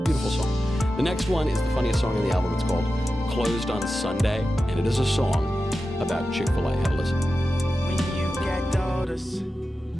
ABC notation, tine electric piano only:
X:1
M:6/8
L:1/8
Q:3/8=53
K:Bb
V:1 name="Tine electric piano"
[A,A] [G,G] [A,A]2 [Cc] [B,B] | A3 [Dd] c2 | A [G,G] [G,G]2 [B,B] [Cc] | [Cc]3 [Dd] [Cc]2 |]
V:2 name="Tine electric piano"
[F,CD]6 | [A,CD]4 [A,CD] z | [A,B,F]3 [A,B,] z2 | [G,A,DE] z4 z |]